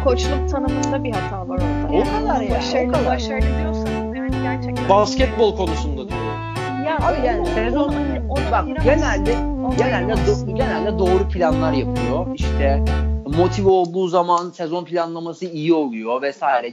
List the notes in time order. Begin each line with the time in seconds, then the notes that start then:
Already playing: D2
0.09 F#4
0.23 D3 A3 C4 F#4 A4
0.54 D4
0.67 A1 D3 A3 C4 F#4 A4
1.13 D3 A3 C4 F#4 A4
1.44 C4
1.58 G1 D3 F3 B3 D4 G4
1.89 D4
2.04 D3 F3 B3 D4 G4
2.32 C4
2.47 D2 D3 F3 B3 D4 G4
2.94 D3 F3 B3 D4 G4
3.22 A3
3.39 D2 D3 A3 C4 F#4 A4
3.86 D3 A3 C4 F#4 A4
4.14 C4
4.29 A1 D3 A3 C4 F#4 A4
4.58 B3
4.76 D3 A3 C4 F#4 A4
5.05 C4
5.18 D2 D3 A3 C4 F#4 A4
5.67 D3 A3 C4 F#4 A4
5.79 B3
5.91 A3
6.02 G3
6.08 A1 D3 A3 C4 E4 F#4 A4
6.55 D3 A3 C4 F#4 A4
6.85 D4
6.99 G1 D3 F3 B3 D4 G4
7.31 F4
7.45 D3 F3 B3 D4 G4
7.76 D4
7.89 D2 D3 F3 B3 D4 G4
8.36 D3 F3 B3 D4 G4
8.67 C4
8.78 G1 D3 F3 B3 D4 G4
8.82 D4
9.11 D4
9.25 D3 F3 B3 D4 G4
9.55 C4
9.69 B1 D3 F3 B3 D4 G4
10.14 C2 D3 F3 B3 D4 G4
10.47 A3
10.60 D2 D3 A3 C4 F#4 A4
11.06 D3 A3 C4 F#4 A4
11.37 C4
11.51 A1 D3 A3 C4 F#4 A4
11.83 B3
11.96 D3 A3 C4 F#4 A4
12.26 C4
12.40 D2 D3 A3 C4 F#4 A4
12.86 D3 A3 C4 F#4 A4
13.31 A1 D3 A3 C4 F#4 A4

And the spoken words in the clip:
koçluk tanımında bir hata var orada. O Yani kadar ona ya, o başarılı, kadar. başarılı diyorsanız yani gerçekten. Basketbol konusunda diyor. ya Abi onu, yani sezon- onu, ayır, onu bak ayıramazsın. genelde Onu genelde do- genelde doğru planlar yapıyor. İşte motive olduğu zaman sezon planlaması iyi oluyor vesaire.